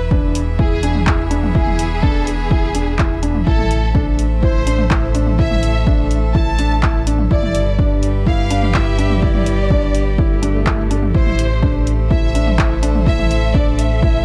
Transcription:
Already playing: E1 E3 B4 E5
0.10 D4 G#4, kick
0.18 B3
0.35 closed hi-hat
0.58 E4 G#4, kick
0.83 D4, closed hi-hat
0.95 mid tom
1.07 E4, kick, clap
1.31 D4, closed hi-hat
1.43 mid tom
1.55 E4 G#4, kick
1.67 mid tom
1.79 closed hi-hat
2.03 D4 A4, kick
2.27 G#4, closed hi-hat
2.50 E4, kick
2.75 D4, closed hi-hat
2.99 E4, kick, clap
3.23 D4, closed hi-hat
3.35 mid tom
3.46 A1 A3 E4 A4, kick
3.59 mid tom
3.71 closed hi-hat
3.85 A4 C5
3.94 D4, kick
4.19 closed hi-hat
4.42 E4 C5, kick
4.67 D4, closed hi-hat
4.78 mid tom
4.90 E4, kick, clap
5.15 D4, closed hi-hat
5.26 mid tom
5.38 E4 E5, kick
5.51 mid tom
5.63 closed hi-hat
5.87 D4, kick
6.11 closed hi-hat
6.34 E4 A5, kick
6.59 D4, closed hi-hat
6.83 E4, kick, clap
7.07 D4, closed hi-hat
7.19 mid tom
7.30 G1 G3 E4 D5, kick
7.43 mid tom
7.55 closed hi-hat
7.61 B4
7.79 D4 G4, kick
8.01 G5, closed hi-hat
8.27 E4 F5, kick
8.50 D4, closed hi-hat
8.62 mid tom
8.74 E4 E5, kick, clap
8.99 D4, closed hi-hat
9.10 mid tom
9.22 E4 D5, kick
9.34 mid tom
9.46 closed hi-hat
9.70 D4, kick
9.95 closed hi-hat
10.18 E4, kick, swell
10.42 D4, closed hi-hat
10.66 E4, kick, clap
10.91 D4, closed hi-hat
11.03 mid tom
11.14 A1 A3 E4 C5, kick
11.27 mid tom
11.39 closed hi-hat
11.62 D4 A4, kick
11.76 C5
11.87 closed hi-hat
12.10 E4 E5, kick
12.18 E5
12.35 D4, closed hi-hat
12.47 mid tom
12.59 E4, kick, clap
12.83 D4, closed hi-hat
12.95 mid tom
13.06 E4 E5, kick
13.19 mid tom
13.31 closed hi-hat
13.54 D4 D5, kick
13.79 E5, closed hi-hat
14.02 E4, kick

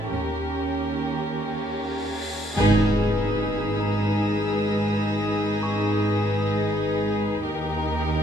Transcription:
Already playing: A1 A2 A4 B6
0.11 D#2 C#4 G4 A#4, cymbal swell
2.56 G#1 G#2 D#4 G#4 B4 D#6 E6, impact
3.80 A#5 A#6
5.63 C#6
7.45 D#2 D#4 G4 A#4 A#5
7.78 A#5
8.08 G5

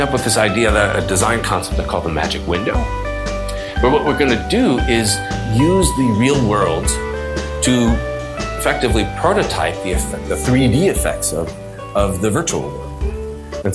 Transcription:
Already playing: E4 C5 G5
0.00 G3 C4
0.17 A1 C3 E3 G3 C4 E4 C5, snare, ride
0.48 G3 C4 E4 C5 E5, ride
0.68 G1 G3 D4 G4 B4 C5 D5, kick, ride
0.89 B4
0.99 D4 G4 B4, ride
1.19 G3 D4 G4 B4, snare, ride
1.51 D4 G4 B4 E5, ride
1.70 D2 G3 D4 G4 B4 D5, kick, ride
1.88 B4
2.02 D4 G4 B4, ride
2.22 G3 D4 G4 B4, snare, ride
2.54 D4 G4 B4 D5, ride
2.73 G1 G3 D4 G4 B4, kick, ride
3.05 D4 G4 B4 D5, ride
3.26 G3 D4 G4 B4, snare, ride
3.57 D4 G4 B4, ride
3.76 D2 G3 D4 G4 B4 G5, kick, ride
4.07 G4 B4 F#5, ride
4.11 D4
4.28 G3 D4 G4 B4, snare, ride
4.59 D4 G4 B4, ride
4.78 G1 G3 D4 G4 B4 G5, kick, ride
5.08 G4 B4 G5, ride
5.13 D4
5.30 A1 G3 D4 G4 B4, snare, ride
5.60 D4 G4 B4 B5, ride
5.82 B1 G3 D4 G4 B4, kick, ride
6.12 D4 G4 B4, ride
6.32 C2 G3 D4 G4 B4, snare, ride
6.62 G4 B4 D5, ride
6.67 D4
6.83 D2 D3 A3 D4 F#4 A4 B4 D5, kick, ride
7.14 F#4 A4 C5, ride
7.18 D4
7.36 D3 A3 D4 F#4 A4, snare, ride
7.65 D4 F#4 A4 D5, ride
7.86 B1 A3 D4 F#4 D5, kick, ride
7.91 A4
8.19 D4 F#4 A4, ride
8.37 A1 D3 A3 D4 F#4 A4 E5, snare, ride
8.68 F#4 A4 F#5, ride
8.72 D4
8.88 G1 G3 D4 G4 B4 G5, kick, ride
9.20 D4 G4 B4, ride
9.40 G3 D4 G4 A4 B4 D5, snare, ride
9.67 B4
9.73 D4 G4 D5, ride
9.90 D2 G3 D4 G4 B4, kick, ride
10.10 A4
10.22 D4 G4 B4, ride
10.27 G4
10.43 G3 D4 G4 B4, snare, ride
10.75 D4 G4 B4, ride
10.95 G1 G3 D4 G4 B4 D5, kick, closed hi-hat
11.26 D4 G4 B4
11.46 A1 G3 D4 G4 B4, cross-stick, closed hi-hat
11.78 D4 G4 B4 C#5, closed hi-hat
11.98 B1 G3 D4 G4 B4, kick, closed hi-hat
12.30 D4 G4 B4
12.49 C#2 G3 D4 G4 B4, cross-stick, closed hi-hat
12.80 D4 G4 B4
13.01 D2 D3 A3 D4 F#4 A4, kick, closed hi-hat
13.32 D4 F#4 A4
13.52 A3 D4 F#4 A4 D5, cross-stick, closed hi-hat

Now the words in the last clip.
up with this idea that a design concept I call the magic window. But what we're going to do is use the real world to effectively prototype the, effect, the 3D effects of, of the virtual world. And